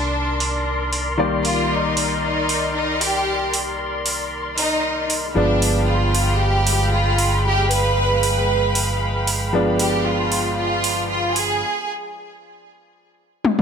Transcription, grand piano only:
0.00 1.15 D#3 medium
0.00 1.16 G3 medium
0.00 1.16 A#3 medium
0.00 1.16 D5 medium
1.18 5.33 D#3 medium
1.18 5.33 G3 medium
1.18 5.33 A#3 medium
1.18 5.34 D5 medium
5.35 9.50 F3 medium
5.35 9.50 G#3 medium
5.35 9.51 B3 medium
5.35 9.51 D4 medium
9.53 11.62 F3 medium
9.53 11.62 G#3 medium
9.53 11.63 B3 medium
9.53 11.63 D4 medium

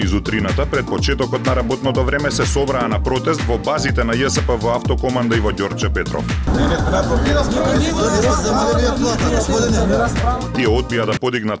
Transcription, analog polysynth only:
0.00 0.84 F3 medium
0.00 0.84 A#3 medium
0.00 0.84 C4 medium
0.00 0.84 D4 medium
0.00 0.85 G4 medium
0.87 0.95 F3 medium
0.87 0.95 A#3 medium
0.87 0.95 C4 medium
0.87 0.95 D4 medium
0.87 0.96 A4 medium
0.98 1.44 F3 medium
0.98 1.44 A#3 medium
0.98 1.44 C4 medium
0.98 1.44 D4 medium
0.98 1.44 A4 medium
1.46 1.56 F3 medium
1.46 1.56 A#3 medium
1.46 1.56 C4 medium
1.46 1.57 D4 medium
1.46 1.57 A4 medium
1.59 1.68 F3 medium
1.59 1.68 A#3 medium
1.59 1.68 C4 medium
1.59 1.68 D4 medium
1.59 1.68 A4 loud
1.83 2.77 D#3 medium
1.83 2.77 A#3 medium
1.83 2.78 C4 medium
1.83 2.78 D4 medium
1.83 2.78 F4 medium
2.80 2.89 D#3 medium
2.80 2.89 A#3 medium
2.80 2.89 C4 medium
2.80 2.89 D4 medium
2.80 2.89 G4 medium
2.91 3.37 D#3 medium
2.91 3.37 A#3 medium
2.91 3.37 C4 medium
2.91 3.38 D4 medium
2.91 3.38 G4 medium
3.40 3.50 D#3 medium
3.40 3.50 A#3 medium
3.40 3.50 C4 medium
3.40 3.50 D4 medium
3.40 3.50 G4 medium
3.52 3.61 D#3 medium
3.52 3.61 A#3 medium
3.52 3.61 C4 medium
3.52 3.61 D4 medium
3.52 3.61 G4 loud
3.76 4.71 F3 medium
3.76 4.71 A#3 medium
3.76 4.71 C4 medium
3.76 4.71 D4 medium
3.76 4.71 G4 medium
4.74 4.82 F3 medium
4.74 4.82 A#3 medium
4.74 4.82 C4 medium
4.74 4.82 D4 medium
4.74 4.82 A4 medium
4.85 5.31 F3 medium
4.85 5.31 A#3 medium
4.85 5.31 C4 medium
4.85 5.31 D4 medium
4.85 5.31 A4 medium
5.33 5.43 F3 medium
5.33 5.43 A#3 medium
5.33 5.43 C4 medium
5.33 5.43 D4 medium
5.33 5.44 A4 loud
5.46 5.55 F3 medium
5.46 5.55 A#3 medium
5.46 5.55 C4 medium
5.46 5.55 D4 medium
5.46 5.55 A4 loud
5.70 6.64 F3 medium
5.70 6.64 A#3 medium
5.70 6.65 C4 medium
5.70 6.65 D#4 medium
5.70 6.65 F4 medium
6.67 6.76 F3 medium
6.67 6.76 A#3 medium
6.67 6.76 C4 medium
6.67 6.76 D#4 medium
6.67 6.76 G4 medium
6.78 7.24 F3 medium
6.78 7.24 A#3 medium
6.78 7.24 C4 medium
6.78 7.25 D#4 medium
6.78 7.25 G4 medium
7.27 7.37 F3 medium
7.27 7.37 A#3 medium
7.27 7.37 C4 medium
7.27 7.37 D#4 medium
7.27 7.37 G4 loud
7.40 7.48 F3 medium
7.40 7.48 A#3 medium
7.40 7.49 C4 medium
7.40 7.49 D#4 medium
7.40 7.49 G4 loud
7.63 8.58 F3 medium
7.63 8.58 A#3 medium
7.63 8.58 C4 medium
7.63 8.58 D4 medium
7.63 8.58 G4 medium
8.61 8.69 F3 medium
8.61 8.69 A#3 medium
8.61 8.69 C4 medium
8.61 8.70 D4 medium
8.61 8.70 A4 medium
8.72 9.18 F3 medium
8.72 9.18 A#3 medium
8.72 9.18 C4 medium
8.72 9.18 D4 medium
8.72 9.18 A4 medium
9.20 9.30 F3 medium
9.20 9.30 A#3 medium
9.20 9.30 C4 medium
9.20 9.31 D4 medium
9.20 9.31 A4 loud
9.33 9.42 F3 medium
9.33 9.42 A#3 medium
9.33 9.42 C4 medium
9.33 9.42 D4 medium
9.33 9.42 A4 loud
9.57 10.51 D#3 medium
9.57 10.51 A#3 medium
9.57 10.52 C4 medium
9.57 10.52 D4 medium
9.57 10.52 F4 medium
10.54 10.63 D#3 medium
10.54 10.63 A#3 medium
10.54 10.63 C4 medium
10.54 10.63 D4 medium
10.54 10.63 G4 medium
10.65 11.11 D#3 medium
10.65 11.11 A#3 medium
10.65 11.12 C4 medium
10.65 11.12 D4 medium
10.65 11.12 G4 medium
11.14 11.17 D#3 medium
11.14 11.17 A#3 medium
11.14 11.17 C4 medium
11.14 11.17 D4 medium

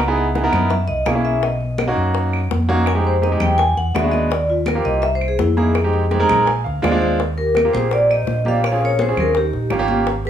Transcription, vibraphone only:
0.00 0.31 F#5 medium
0.70 0.88 E5 medium
0.88 1.06 D#5 loud
1.06 1.24 F5 medium
1.25 1.42 E5 medium
1.43 1.93 D#5 medium
2.88 3.05 G#5 medium
3.07 3.24 C5 medium
3.23 3.41 D#5 medium
3.42 3.59 G5 medium
3.58 3.76 G#5 loud
3.77 3.95 F#5 loud
3.95 4.13 E5 medium
4.12 4.30 D#5 loud
4.31 4.49 D5 medium
4.50 4.67 F4 medium
4.67 4.85 A#4 medium
4.85 5.03 D#5 loud
5.02 5.14 E5 loud
5.15 5.27 C5 medium
5.28 5.39 G#4 medium
5.40 5.57 E4 medium
5.58 6.44 G#4 medium
7.38 7.71 A#4 medium
7.73 7.92 C5 medium
7.93 8.01 D5 loud
8.11 8.47 D#5 loud
8.48 8.65 F5 medium
8.66 8.82 F5 loud
8.85 9.02 C#5 loud
9.02 9.19 C5 medium
9.20 9.28 A#4 medium
9.37 9.86 G4 medium

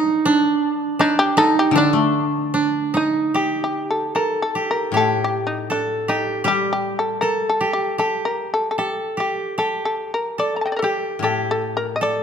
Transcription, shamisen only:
1.01 1.17 D#4 medium
1.19 1.36 G4 medium
1.38 1.55 A4 loud
1.59 1.75 G4 medium
1.78 2.54 D4 medium
2.54 2.91 A#3 medium
2.97 3.33 D#4 medium
3.36 3.60 G4 medium
3.64 3.88 G4 medium
3.91 4.14 A4 medium
4.16 4.40 A#4 medium
4.42 4.67 A4 medium
4.71 4.94 A#4 medium
4.97 5.20 A4 medium
5.24 5.46 G4 medium
5.47 5.70 D#4 medium
5.72 6.07 D4 medium
6.09 6.44 D#4 medium
6.48 6.71 G4 medium
6.73 6.96 G4 medium
6.99 7.21 A4 medium
7.21 7.46 A#4 medium
7.50 7.73 A4 medium
7.73 7.97 G4 medium
7.99 8.23 A4 medium
8.25 8.49 A#4 medium
8.54 8.70 A4 medium
8.71 8.78 A4 soft
8.79 9.16 G4 medium
9.20 9.57 G4 medium
9.59 9.84 A4 medium
9.85 10.11 A4 medium
10.14 10.39 A#4 medium
10.39 10.56 D5 medium
10.56 10.61 A#5 soft
10.61 10.65 A5 soft
10.66 10.72 D#5 soft
10.66 10.79 G5 soft
10.72 10.76 D5 soft
10.76 10.93 A4 soft
10.76 10.83 A#4 soft
10.84 11.20 G4 medium
11.24 11.48 A4 medium
11.51 11.74 A4 medium
11.77 11.94 A#4 medium
11.96 12.02 D#5 medium
12.03 12.22 D5 medium

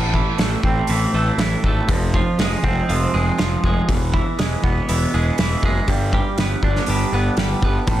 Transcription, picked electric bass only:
0.00 0.21 A1 medium
0.38 0.55 A1 medium
0.64 0.80 A1 medium
0.89 1.05 A1 medium
1.14 1.30 A1 medium
1.38 1.54 A1 medium
1.64 1.80 G#1 medium
1.88 2.20 F1 medium
2.38 2.55 F1 medium
2.63 2.79 F1 medium
2.90 3.05 F1 medium
3.14 3.30 F1 medium
3.40 3.56 F1 medium
3.64 3.80 F1 medium
3.88 4.20 E1 medium
4.39 4.55 E1 medium
4.63 4.79 E1 medium
4.89 5.05 E1 medium
5.14 5.30 E1 medium
5.39 5.54 E1 medium
5.63 5.79 F#1 medium
5.88 6.20 G1 medium
6.38 6.54 G1 medium
6.62 6.79 G1 medium
6.88 7.04 G1 medium
7.12 7.28 G1 medium
7.37 7.53 G1 medium
7.62 7.78 G1 medium
7.87 8.00 A1 medium

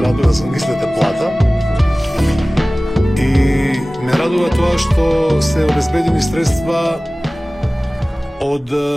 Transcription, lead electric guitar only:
0.63 1.83 E5 loud
1.79 2.18 D5 loud
2.18 2.29 B4 medium
2.57 3.12 A4 medium
4.47 4.52 C#5 medium
4.52 4.72 B4 loud
4.72 4.91 C#5 medium
4.91 5.69 D5 loud
5.69 6.24 F#5 loud
6.47 7.21 E5 loud
7.25 8.02 D5 loud
8.02 8.44 C#5 loud

